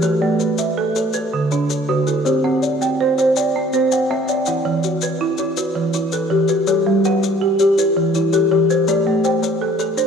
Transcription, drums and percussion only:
0.02 maracas
0.40 maracas
0.58 maracas
0.96 maracas
1.13 maracas
1.51 maracas
1.70 maracas
2.07 maracas
2.26 maracas
2.63 maracas
2.82 maracas
3.18 maracas
3.36 maracas
3.73 maracas
3.92 maracas
4.28 maracas
4.46 maracas
4.83 maracas
5.01 maracas
5.37 maracas
5.57 maracas
5.94 maracas
6.12 maracas
6.48 maracas
6.67 maracas
7.04 maracas
7.23 maracas
7.59 maracas
7.78 maracas
8.15 maracas
8.33 maracas
8.70 maracas
8.88 maracas
9.24 maracas
9.43 maracas
9.79 maracas
9.98 maracas

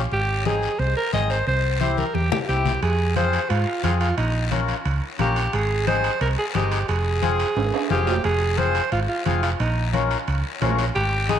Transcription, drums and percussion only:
0.12 high conga, long guiro
0.46 high conga, short guiro
0.63 short guiro
0.79 high conga, long guiro
1.13 high conga, short guiro
1.30 short guiro
1.47 high conga, long guiro
1.81 high conga, short guiro
1.98 high conga, short guiro
2.15 high conga, long guiro
2.32 low conga
2.49 short guiro
2.66 low conga, short guiro
2.82 high conga, high timbale, long guiro
3.16 high conga, high timbale, short guiro
3.33 high timbale, short guiro
3.50 high conga, high timbale, long guiro
3.84 high conga, high timbale, short guiro
4.01 high timbale, short guiro
4.18 high timbale, long guiro
4.52 high conga, high timbale, short guiro
4.68 high timbale, short guiro
4.85 high conga, high timbale, long guiro
5.19 high conga, high timbale, short guiro
5.36 high timbale, short guiro
5.53 high conga, high timbale, long guiro
5.87 high conga, high timbale, short guiro
6.04 high timbale, short guiro
6.21 high conga, high timbale, long guiro
6.55 high conga, high timbale, short guiro
6.71 high timbale, short guiro
6.88 high conga, high timbale, long guiro
7.23 high conga, high timbale, short guiro
7.40 high timbale, short guiro
7.57 high conga, high timbale, long guiro
7.74 high timbale
7.90 high conga, short guiro
8.07 low timbale, short guiro
8.24 high conga, high timbale, long guiro
8.58 high conga, high timbale, short guiro
8.75 high timbale, short guiro
8.92 high conga, high timbale, long guiro
9.26 high conga, high timbale, short guiro
9.43 high timbale, short guiro
9.60 high conga, high timbale, long guiro
9.94 high conga, high timbale, short guiro
10.11 high timbale, short guiro
10.28 high conga, high timbale, long guiro
10.61 high conga, high timbale, low timbale, short guiro
10.78 high timbale, short guiro
10.95 high conga, high timbale, long guiro
11.29 high conga, high timbale, short guiro

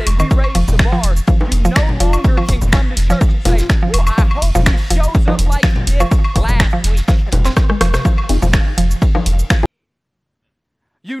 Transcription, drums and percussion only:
0.07 open hi-hat, ride, high woodblock
0.20 cabasa, high woodblock
0.31 kick, ride, cabasa
0.44 high woodblock
0.55 open hi-hat
0.68 low conga, cabasa
0.79 finger snap, kick, snare, ride, cabasa
1.03 open hi-hat, ride
1.17 cabasa
1.27 kick, ride, cabasa
1.41 low bongo
1.51 open hi-hat, ride
1.65 cabasa
1.76 finger snap, kick, snare, ride, cabasa
1.89 low conga
2.00 open hi-hat, ride
2.13 cabasa, high woodblock
2.24 kick, ride, cabasa
2.37 ride, high woodblock
2.49 kick, open hi-hat, ride
2.62 low conga, cabasa
2.72 finger snap, kick, snare, ride, cabasa
2.96 snare, open hi-hat, ride
3.10 snare, cabasa
3.21 kick, ride, cabasa
3.45 snare, open hi-hat, ride, low bongo, low conga
3.58 snare, cabasa
3.69 finger snap, kick, snare, ride, cabasa
3.94 open hi-hat, ride, high woodblock
4.07 cabasa, high woodblock
4.18 kick, ride, cabasa
4.31 high woodblock
4.42 open hi-hat
4.55 low conga, cabasa
4.66 finger snap, kick, snare, ride, cabasa
4.90 open hi-hat, ride
5.03 cabasa
5.15 kick, ride, cabasa
5.28 low bongo
5.39 open hi-hat, ride
5.52 cabasa
5.63 finger snap, kick, snare, ride, cabasa
5.76 low conga
5.87 open hi-hat, ride
6.00 cabasa, high woodblock
6.11 kick, ride, cabasa
6.24 ride, high woodblock
6.36 kick, open hi-hat, ride
6.49 low conga, cabasa
6.60 finger snap, kick, snare, ride, cabasa
6.84 snare, open hi-hat, ride
6.97 snare, cabasa
7.08 kick, snare, ride, cabasa
7.32 open hi-hat, ride, low bongo, low conga
7.44 snare, ride, cabasa
7.57 kick, cross-stick, snare, ride, cabasa
7.70 cross-stick
7.81 cross-stick, snare, open hi-hat, ride, high woodblock
7.94 cross-stick, snare, ride, cabasa, high woodblock
8.05 kick, ride, cabasa
8.18 high woodblock
8.29 open hi-hat
8.42 low conga, cabasa
8.53 finger snap, kick, snare, ride, cabasa
8.78 open hi-hat, ride
8.91 cabasa
9.02 kick, ride, cabasa
9.15 low bongo
9.26 open hi-hat, ride
9.39 cabasa
9.50 finger snap, kick, snare, ride, cabasa

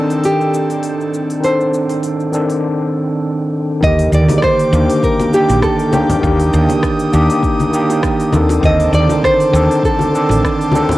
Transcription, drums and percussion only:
0.10 open hi-hat, cabasa
0.23 open hi-hat, cabasa
0.41 cabasa
0.54 cabasa
0.70 open hi-hat, cabasa
0.83 open hi-hat, cabasa
1.01 cabasa
1.14 cabasa
1.30 open hi-hat, cabasa
1.44 open hi-hat, cabasa
1.61 cabasa
1.74 cabasa
1.89 open hi-hat, cabasa
2.03 open hi-hat, cabasa
2.20 cabasa
2.33 cabasa
2.50 open hi-hat, cabasa
3.83 kick, cabasa
3.99 open hi-hat, cabasa
4.13 cabasa
4.28 open hi-hat, high bongo, high conga, cabasa
4.42 kick, cross-stick, cabasa
4.60 open hi-hat, cabasa
4.73 cabasa
4.90 open hi-hat, cabasa
5.03 kick, cabasa
5.19 open hi-hat, high bongo, high conga, cabasa
5.34 cabasa
5.49 open hi-hat, high bongo, cabasa
5.62 kick, cross-stick, cabasa
5.79 open hi-hat, cabasa
5.93 high bongo, high conga, cabasa
6.09 open hi-hat, low conga, cabasa
6.23 kick, cabasa
6.40 open hi-hat, cabasa
6.53 cabasa
6.69 open hi-hat, high bongo, high conga, cabasa
6.83 kick, cross-stick, cabasa
6.99 open hi-hat, cabasa
7.13 cabasa
7.30 open hi-hat, cabasa
7.43 kick, cabasa
7.60 open hi-hat, high conga, cabasa
7.74 cabasa
7.90 open hi-hat, high bongo, cabasa
8.03 kick, cross-stick, cabasa
8.20 open hi-hat, cabasa
8.32 high conga, cabasa
8.49 open hi-hat, high bongo, cabasa
8.63 kick, cabasa
8.80 open hi-hat, cabasa
8.94 cabasa
9.09 open hi-hat, high bongo, high conga, cabasa
9.23 kick, cross-stick, cabasa
9.40 open hi-hat, cabasa
9.55 cabasa
9.71 open hi-hat, cabasa
9.83 kick, cabasa
9.99 open hi-hat, high bongo, high conga, cabasa
10.15 cabasa
10.29 open hi-hat, high bongo, cabasa
10.43 kick, cross-stick, cabasa
10.61 open hi-hat, cabasa
10.72 high bongo, high conga, cabasa
10.89 open hi-hat, low conga, cabasa

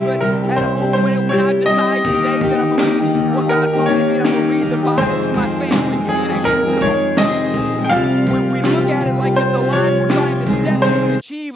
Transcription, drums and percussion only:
0.07 shaker
0.21 shaker
0.44 shaker
0.58 kick, shaker
0.80 shaker
1.17 shaker
2.05 kick, shaker
2.41 kick, shaker
2.78 snare, shaker
3.15 shaker
3.38 shaker
3.52 shaker
3.88 shaker
4.25 snare, shaker
4.61 shaker
4.98 kick, shaker
5.34 kick, shaker
5.71 snare, shaker
6.07 shaker
6.44 kick, shaker
6.81 kick, shaker
7.17 snare, shaker
7.54 kick, shaker
7.91 kick, shaker
8.27 kick, shaker
8.50 shaker
8.64 snare, shaker
9.00 shaker
9.37 shaker
9.73 shaker
9.95 shaker
10.10 snare, shaker
10.46 kick, shaker
10.83 shaker

